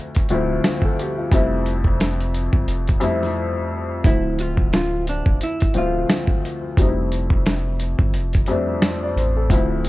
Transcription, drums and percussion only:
0.15 kick, closed hi-hat
0.29 closed hi-hat
0.64 snare, closed hi-hat
0.82 kick
0.99 closed hi-hat
1.32 kick, closed hi-hat
1.66 closed hi-hat
1.84 kick
2.00 snare, closed hi-hat
2.20 closed hi-hat
2.34 closed hi-hat
2.53 kick
2.68 closed hi-hat
2.87 kick, closed hi-hat
3.01 closed hi-hat
3.23 snare
4.04 kick, closed hi-hat
4.39 closed hi-hat
4.57 kick
4.73 snare, closed hi-hat
5.07 closed hi-hat
5.26 kick
5.41 closed hi-hat
5.60 kick, closed hi-hat
5.74 closed hi-hat
6.10 snare, closed hi-hat
6.27 kick
6.45 closed hi-hat
6.77 kick, closed hi-hat
7.12 closed hi-hat
7.30 kick
7.46 snare, closed hi-hat
7.80 closed hi-hat
7.99 kick
8.14 closed hi-hat
8.33 kick, closed hi-hat
8.46 closed hi-hat
8.82 snare, closed hi-hat
9.17 closed hi-hat
9.50 kick, closed hi-hat
9.85 closed hi-hat

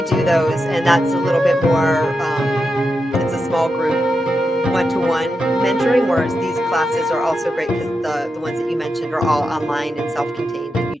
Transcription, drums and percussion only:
0.12 frame drum
0.69 frame drum
0.87 frame drum
1.26 frame drum
1.63 frame drum
2.20 frame drum
2.39 frame drum
3.14 frame drum
3.71 frame drum
3.90 frame drum
4.29 frame drum
4.66 frame drum
5.03 frame drum
5.23 frame drum
5.41 frame drum
6.17 frame drum
6.56 frame drum
6.93 frame drum
7.31 frame drum
7.69 frame drum
8.45 frame drum
8.84 frame drum
9.22 frame drum
9.61 frame drum
9.99 frame drum
10.75 frame drum

